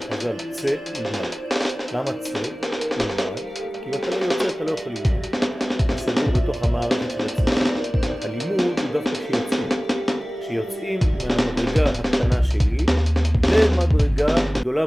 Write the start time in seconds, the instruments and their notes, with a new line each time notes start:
Already playing: ambient pad E4 F4 C5 D5
0.02 closed hi-hat
0.11 snare
0.20 closed hi-hat
0.39 closed hi-hat
0.57 ambient pad D#4 A#4, closed hi-hat
0.67 closed hi-hat
0.86 closed hi-hat
0.95 closed hi-hat
1.05 snare
1.14 snare, closed hi-hat
1.23 snare
1.32 closed hi-hat
1.51 snare, closed hi-hat
1.55 snare, closed hi-hat
1.60 snare, closed hi-hat
1.65 snare, closed hi-hat
1.69 closed hi-hat
1.79 snare
1.88 closed hi-hat
2.06 ambient pad G4 A4 F5, closed hi-hat
2.25 closed hi-hat
2.35 snare
2.44 closed hi-hat
2.63 snare, closed hi-hat
2.72 snare
2.81 closed hi-hat
2.91 snare
3.00 snare, closed hi-hat
3.10 snare
3.18 snare, closed hi-hat
3.37 closed hi-hat
3.56 ambient pad F#4 D5 E5, closed hi-hat
3.74 closed hi-hat
3.93 closed hi-hat
4.03 snare
4.12 snare, closed hi-hat
4.22 snare
4.31 snare, closed hi-hat
4.40 snare, closed hi-hat
4.49 closed hi-hat
4.68 closed hi-hat
4.77 closed hi-hat
4.96 closed hi-hat
5.05 sub bass D1, ambient pad F4 C5 D5 E5, kick, closed hi-hat
5.24 closed hi-hat
5.33 snare
5.42 snare, closed hi-hat
5.61 snare, closed hi-hat
5.70 snare
5.79 kick, closed hi-hat
5.89 snare
5.98 closed hi-hat
6.08 sub bass D1, snare
6.17 snare, closed hi-hat
6.26 kick
6.35 sub bass C2, kick, closed hi-hat
6.54 ambient pad D#4 A#4 D5, closed hi-hat
6.64 kick, closed hi-hat
6.82 closed hi-hat
6.91 sub bass D#2, snare, closed hi-hat
7.01 snare
7.10 closed hi-hat
7.19 snare
7.28 closed hi-hat
7.38 kick
7.47 snare, closed hi-hat
7.52 snare, closed hi-hat
7.57 snare, closed hi-hat
7.61 snare, closed hi-hat
7.66 snare, closed hi-hat
7.75 snare
7.84 closed hi-hat
7.94 kick
8.03 sub bass G1, ambient pad G4 A4 F5, snare, closed hi-hat
8.22 closed hi-hat
8.40 closed hi-hat
8.59 snare, closed hi-hat
8.77 snare, closed hi-hat
9.06 sub bass G1, snare
9.15 closed hi-hat
9.33 sub bass E1, snare, closed hi-hat
9.52 ambient pad F#4 D5 E5, snare, closed hi-hat
9.71 snare, closed hi-hat
9.89 sub bass G1, snare, closed hi-hat
10.08 snare, closed hi-hat
11.01 sub bass D1, kick, closed hi-hat
11.20 closed hi-hat
11.30 snare
11.39 snare, closed hi-hat
11.57 snare, closed hi-hat
11.67 snare
11.76 kick, closed hi-hat
11.86 snare
11.95 closed hi-hat
12.04 sub bass D1, snare
12.13 snare, closed hi-hat
12.23 kick
12.32 sub bass C2, kick, closed hi-hat
12.51 closed hi-hat
12.60 kick, closed hi-hat
12.79 closed hi-hat
12.88 sub bass D#2, snare, closed hi-hat
12.97 snare
13.06 closed hi-hat
13.16 snare
13.25 closed hi-hat
13.35 kick
13.44 snare, closed hi-hat
13.48 snare, closed hi-hat
13.53 snare, closed hi-hat
13.58 snare, closed hi-hat
13.62 snare, closed hi-hat
13.72 snare
13.81 closed hi-hat
13.91 kick
13.99 sub bass G1, kick, closed hi-hat
14.18 closed hi-hat
14.28 snare
14.37 snare, closed hi-hat
14.55 snare, closed hi-hat